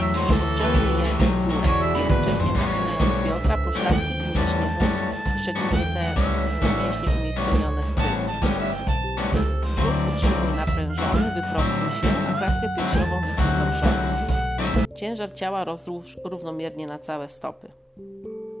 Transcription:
Already playing: E2 A2 F#3
0.01 E5
0.14 A2 F#3 C5, snare, ride
0.28 D2 A2 E3 A4, kick, snare, ride
0.59 A2 E3 C#4 G4 A4 B4, snare, ride
0.74 C#2 A2 E3, kick, snare, ride
1.04 A2 E3, snare, ride
1.19 B1 A2 F#3, kick, snare, ride
1.49 A2 F#3, snare, ride
1.64 E1 E2 B2 E4 F#4 G#4 C#5 D5, kick, ride
1.82 E5
1.94 E2 C#3 B5, snare, ride
2.10 G#1 E2 B2 B4, kick, high tom
2.27 snare
2.40 E2 B2 C5, floor tom
2.55 A1 A2 G3 B3 C#4 C#5, kick, snare, crash
2.85 muted clean electric guitar stroke, snare, closed hi-hat
2.99 B1 A2 G3 B3 C#4, kick, snare, closed hi-hat
3.29 E5, muted clean electric guitar stroke, snare, closed hi-hat
3.44 C#2 E5, muted clean electric guitar stroke, kick, closed hi-hat
3.74 A2 G3 B3 C#4 G5, muted fingered electric bass stroke, snare, closed hi-hat
3.89 D#2 G5, muted clean electric guitar stroke, kick, snare, closed hi-hat
4.19 muted clean electric guitar stroke, snare, closed hi-hat
4.34 E2 A2 G3 B3 C#4 A5, kick, closed hi-hat
4.65 muted clean electric guitar stroke, snare, closed hi-hat
4.80 F#2 A2 G3 B3 C#4, kick, snare, closed hi-hat
5.10 A5, muted clean electric guitar stroke, muted fingered electric bass stroke, snare, closed hi-hat
5.25 G2, muted clean electric guitar stroke, kick, snare, closed hi-hat
5.55 A2 G3 B3 C#4, snare, closed hi-hat
5.71 E2 G5, muted clean electric guitar stroke, kick, snare, closed hi-hat
6.01 F#5, muted clean electric guitar stroke, snare, closed hi-hat
6.16 C#2 A2 G3 B3 C#4 E5, kick, snare, closed hi-hat
6.47 muted clean electric guitar stroke, snare, closed hi-hat
6.61 A1 A2 G3 B3 C#4, kick, snare, closed hi-hat
6.91 muted clean electric guitar stroke, snare, closed hi-hat
7.06 B1 D#5, muted clean electric guitar stroke, kick, snare, closed hi-hat
7.36 A2 G3 B3 C#4 C#5, snare, closed hi-hat
7.51 C#2, muted clean electric guitar stroke, kick, snare, closed hi-hat
7.82 muted clean electric guitar stroke, snare, closed hi-hat
7.97 A1 A2 G3 B3 C#4 A5, kick, closed hi-hat
8.27 A5, muted clean electric guitar stroke, snare, closed hi-hat
8.42 G1 A2 G3 B3 C#4 G5, kick, snare, closed hi-hat
8.59 E5
8.72 G5, muted clean electric guitar stroke, snare, closed hi-hat
8.87 B1 A5, muted clean electric guitar stroke, kick, closed hi-hat
9.17 A2 G3 B3 C#4, snare, closed hi-hat
9.32 C#2 A4, muted clean electric guitar stroke, kick, snare, closed hi-hat
9.63 C5, muted clean electric guitar stroke, snare, closed hi-hat
9.77 D2 D3 F#3 C4 E4 D5, kick, snare, closed hi-hat
10.07 muted clean electric guitar stroke, snare, closed hi-hat
10.22 C2 D3 F#3 C4 E4, kick, snare, closed hi-hat
10.52 E5, muted clean electric guitar stroke, snare, closed hi-hat
10.67 E2 E5, muted clean electric guitar stroke, kick, closed hi-hat
10.89 F5
10.97 D3 F#3 C4 E4 F#5, snare, closed hi-hat
11.12 F#2 F#5, muted clean electric guitar stroke, kick, snare, closed hi-hat
11.43 muted clean electric guitar stroke, snare, closed hi-hat
11.57 A2 D3 F#3 C4 E4 E5, kick, snare, closed hi-hat
11.88 muted clean electric guitar stroke, snare, closed hi-hat
12.03 G2 D3 F#3 C4 E4, kick, snare, closed hi-hat
12.33 F#5, muted clean electric guitar stroke, snare, closed hi-hat
12.47 F#2, muted clean electric guitar stroke, kick, closed hi-hat
12.78 D3 F#3 C4 E4, muted fingered electric bass stroke, snare, closed hi-hat
12.93 E2 A5, muted clean electric guitar stroke, kick, snare, closed hi-hat
13.23 muted clean electric guitar stroke, snare, closed hi-hat
13.37 D2 D3 F#3 C4 E4 F#5, kick, snare, closed hi-hat
13.68 muted clean electric guitar stroke, snare, closed hi-hat
13.83 C2 D3 F#3 C4 E4, kick, snare, closed hi-hat
14.13 muted clean electric guitar stroke, snare, closed hi-hat
14.28 B1 F#5, muted clean electric guitar stroke, kick, snare, closed hi-hat
14.58 D3 F#3 C4 E4 E5, snare, closed hi-hat
14.74 A#1, muted clean electric guitar stroke, kick, snare, closed hi-hat

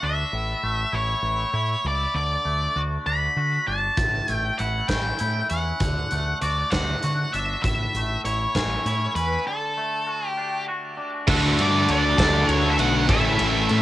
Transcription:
Already playing: A3 F#4
0.02 D2 D4 E5
0.33 A1 A2
0.63 A1 A3
0.93 A1 E4 C#5
1.22 A1
1.53 A2 E4
1.84 C#2 D5
2.14 D2 D3 D5
2.45 D2 A3
2.76 D2 F#4
3.06 D2 D4 B5
3.36 D3 F#4
3.67 G1 D4 A5
3.97 A1 A2, kick, closed hi-hat
4.28 A1 A3, closed hi-hat
4.35 G5
4.59 A1 E4 F#5, closed hi-hat
4.89 A1 C#4 G5, kick, snare, closed hi-hat
5.19 A2 E4, closed hi-hat
5.50 E2 C#4 F#5, closed hi-hat
5.80 D2 D3, kick, closed hi-hat
6.11 D2 A3, closed hi-hat
6.42 D2 F#4 D5, closed hi-hat
6.70 D2 D4 F#5, kick, snare, closed hi-hat
7.03 D3 F#4, closed hi-hat
7.33 G1 D4 E5, closed hi-hat
7.63 A1 A2 E5, kick, closed hi-hat
7.94 A1 A3, closed hi-hat
8.25 A1 E4 C#5, closed hi-hat
8.55 A1 C#4, kick, snare, closed hi-hat
8.85 A2 E4, closed hi-hat
9.15 E2 C#4 B4, closed hi-hat
9.47 D3 A4
9.77 A3
10.07 F#4
10.27 G4
10.37 D4
10.68 F#4
10.97 D4
11.28 D2 D3 A3 D4 F#4 A4, kick, crash
11.58 G2 D5, ride
11.88 D2 D5, ride
12.18 D2 D3 A3 D4 F#4 A4, kick, snare, ride
12.48 D2 C#5, ride
12.71 E5
12.78 B1 D3 A3 D4 F#4 A4 F#5, ride
13.08 A1 A2 E3 A3 C#4 E4 A4 E5, kick, ride
13.39 A1, ride
13.69 A2, ride

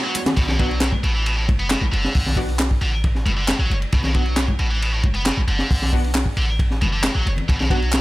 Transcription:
Already playing: B3 D4 F#4 D5 F#5
0.04 F#3
0.15 closed hi-hat, ride, high conga
0.26 snare, closed hi-hat, ride, low conga
0.37 B1 B2, kick, crash, ride
0.48 A2, snare, low conga
0.59 F#3 B3 D4 F#4, kick, ride
0.71 ride
0.81 A2, snare, clap, ride
0.92 kick, high conga
1.04 A1 B2, ride
1.15 E3
1.26 B2, ride
1.37 A2
1.48 F#1, kick, ride, high conga
1.59 B3, ride
1.70 B2, snare, clap, ride
1.81 A1, high conga
1.93 F#1 D3, ride
2.05 snare
2.15 B1, kick, open hi-hat
2.26 snare, low conga
2.36 B3 D4 F#4, kick, ride
2.49 ride
2.59 snare, clap, ride
2.71 kick
2.81 A1 D3, ride
3.04 kick, ride
3.15 snare
3.26 F#1 B2, ride, high conga
3.37 D3
3.48 A2, snare, clap, ride
3.59 A1 F#3
3.70 F#1, ride, high conga
3.82 ride
3.92 B1 B2, kick, ride
4.03 A2, snare, low conga
4.14 F#3 B3 D4 F#4, kick, ride
4.26 ride
4.37 A2, snare, clap, ride
4.48 kick, high conga
4.59 A1 B2, ride
4.71 E3
4.82 B2, ride
4.93 A2
5.03 F#1, kick, ride, high conga
5.14 B3, ride
5.25 B2, snare, clap, ride
5.37 A1, high conga
5.48 F#1 D3, ride
5.59 snare
5.70 B1, kick, open hi-hat
5.82 snare, low conga
5.92 B3 D4 F#4, kick, ride
6.04 ride
6.14 snare, clap, ride
6.26 kick
6.37 A1 D3, ride
6.59 kick, ride
6.71 snare
6.81 F#1 B2, ride, high conga, low conga
6.93 D3
7.04 A2, snare, clap, ride
7.15 A1 F#3
7.25 F#1, ride, high conga
7.37 ride, low conga
7.49 B1 B2, kick, ride
7.60 A2, snare, low conga
7.70 F#3 B3 D4 F#4, kick, ride
7.82 ride
7.93 A2, snare, clap, ride

